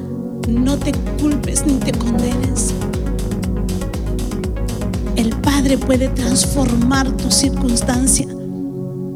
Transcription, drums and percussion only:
0.44 kick loud
0.44 closed hi-hat medium
0.44 shaker medium
0.69 open hi-hat loud
0.69 shaker medium
0.81 closed hi-hat medium
0.93 kick loud
0.93 snare loud
0.93 closed hi-hat medium
0.93 shaker medium
1.06 snare soft
1.06 closed hi-hat soft
1.19 open hi-hat medium
1.19 shaker medium
1.31 closed hi-hat medium
1.43 kick loud
1.43 closed hi-hat medium
1.43 shaker medium
1.69 open hi-hat loud
1.69 shaker medium
1.81 closed hi-hat medium
1.94 kick loud
1.94 snare loud
1.94 closed hi-hat medium
1.94 shaker medium
2.06 closed hi-hat soft
2.19 open hi-hat medium
2.19 shaker medium
2.31 snare soft
2.31 closed hi-hat medium
2.43 kick loud
2.43 closed hi-hat medium
2.43 shaker medium
2.56 snare medium
2.68 snare medium
2.68 open hi-hat loud
2.68 shaker medium
2.81 closed hi-hat medium
2.94 kick loud
2.94 snare loud
2.94 closed hi-hat medium
2.94 shaker medium
3.06 closed hi-hat soft
3.19 open hi-hat medium
3.19 shaker medium
3.31 closed hi-hat medium
3.43 kick loud
3.43 closed hi-hat medium
3.43 shaker medium
3.69 snare soft
3.69 open hi-hat loud
3.69 shaker medium
3.81 closed hi-hat medium
3.94 kick loud
3.94 snare loud
3.94 closed hi-hat medium
3.94 shaker medium
4.06 closed hi-hat soft
4.19 open hi-hat medium
4.19 shaker medium
4.31 closed hi-hat soft
4.44 kick loud
4.44 closed hi-hat medium
4.44 shaker medium
4.68 open hi-hat loud
4.68 shaker medium
4.81 closed hi-hat soft
4.94 kick loud
4.94 snare loud
4.94 closed hi-hat medium
4.94 shaker medium
5.06 snare soft
5.06 closed hi-hat soft
5.19 open hi-hat medium
5.19 shaker medium
5.31 closed hi-hat soft
5.44 kick loud
5.44 closed hi-hat medium
5.44 shaker medium
5.69 open hi-hat loud
5.69 shaker medium
5.81 closed hi-hat medium
5.94 kick loud
5.94 snare loud
5.94 closed hi-hat medium
5.94 shaker medium
6.06 closed hi-hat soft
6.19 open hi-hat loud
6.19 shaker medium
6.31 snare soft
6.31 closed hi-hat soft
6.44 kick loud
6.44 closed hi-hat medium
6.44 shaker medium
6.57 snare medium
6.68 snare medium
6.68 open hi-hat loud
6.68 shaker medium
6.81 closed hi-hat soft
6.94 kick loud
6.94 snare loud
6.94 closed hi-hat medium
6.94 shaker medium
7.06 closed hi-hat soft
7.19 open hi-hat medium
7.19 shaker medium
7.31 closed hi-hat soft
7.43 kick loud
7.43 closed hi-hat medium
7.43 shaker medium
7.56 closed hi-hat soft
7.68 snare soft
7.68 open hi-hat loud
7.68 shaker medium
7.81 closed hi-hat soft
7.93 kick loud
7.93 snare loud
7.93 closed hi-hat medium
7.93 shaker medium
8.06 closed hi-hat soft

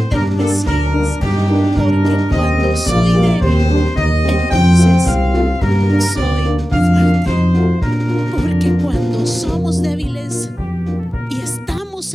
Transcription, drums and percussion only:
0.11 concert bass drum medium
0.11 snare medium
0.66 concert bass drum medium
0.66 snare medium
1.21 concert bass drum medium
1.21 snare medium
1.21 crash soft
1.76 concert bass drum medium
1.76 snare medium
2.04 snare medium
2.17 snare medium
2.31 concert bass drum medium
2.31 snare medium
2.59 snare medium
2.72 snare medium
2.86 concert bass drum medium
2.86 snare medium
3.14 snare medium
3.41 concert bass drum medium
3.41 snare medium
3.96 concert bass drum medium
3.96 snare medium
4.24 snare medium
4.38 snare medium
4.51 concert bass drum medium
4.51 snare medium
4.79 snare medium
4.93 snare medium
5.06 concert bass drum medium
5.06 snare medium
5.34 snare medium
5.61 concert bass drum medium
5.61 snare medium
5.61 crash soft
6.17 concert bass drum medium
6.17 snare medium
6.44 snare medium
6.58 snare medium
6.71 concert bass drum medium
6.71 snare medium
6.99 snare medium
7.13 snare medium
7.26 concert bass drum medium
7.26 snare medium
7.54 snare medium
7.82 concert bass drum medium
7.82 snare medium
8.37 concert bass drum medium
8.37 snare medium
8.65 snare soft
8.78 snare medium
8.92 concert bass drum medium
8.92 snare medium
9.47 concert bass drum medium
9.47 snare medium
10.02 concert bass drum medium
10.30 snare soft
10.58 concert bass drum medium
10.86 snare soft
11.13 concert bass drum medium
11.41 snare soft
11.68 concert bass drum medium

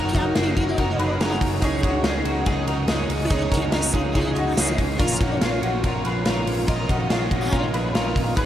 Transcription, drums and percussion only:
0.14 kick medium
0.14 snare soft
0.14 ride medium
0.35 snare loud
0.35 ride medium
0.57 kick medium
0.57 ride medium
0.78 kick medium
0.78 ride medium
0.99 ride medium
1.21 snare loud
1.21 ride medium
1.41 kick medium
1.41 open hi-hat medium
1.41 ride medium
1.62 kick loud
1.62 hi-hat pedal medium
1.62 ride medium
1.83 kick loud
1.83 ride medium
2.04 snare loud
2.04 ride medium
2.25 ride medium
2.46 kick medium
2.46 ride medium
2.68 ride medium
2.88 snare loud
2.88 ride medium
3.10 open hi-hat medium
3.10 ride medium
3.30 kick loud
3.30 hi-hat pedal medium
3.30 ride medium
3.52 kick loud
3.52 ride medium
3.72 snare loud
3.72 ride medium
3.94 kick medium
3.94 ride medium
4.15 kick medium
4.15 ride medium
4.36 ride medium
4.57 snare loud
4.57 ride medium
4.78 kick medium
4.78 open hi-hat medium
4.78 ride medium
5.00 kick loud
5.00 hi-hat pedal medium
5.00 ride medium
5.20 kick loud
5.20 snare soft
5.20 ride medium
5.41 snare loud
5.41 ride medium
5.63 ride medium
5.84 kick medium
5.84 ride medium
6.05 ride medium
6.25 snare loud
6.25 ride medium
6.47 open hi-hat medium
6.47 ride medium
6.68 kick loud
6.68 hi-hat pedal medium
6.68 ride medium
6.89 kick loud
6.89 ride medium
7.10 snare loud
7.10 ride medium
7.31 kick medium
7.31 ride medium
7.52 kick medium
7.52 ride medium
7.74 ride medium
7.95 snare loud
7.95 ride medium
8.16 kick medium
8.16 open hi-hat medium
8.16 ride medium
8.37 kick loud
8.37 hi-hat pedal medium
8.37 ride medium

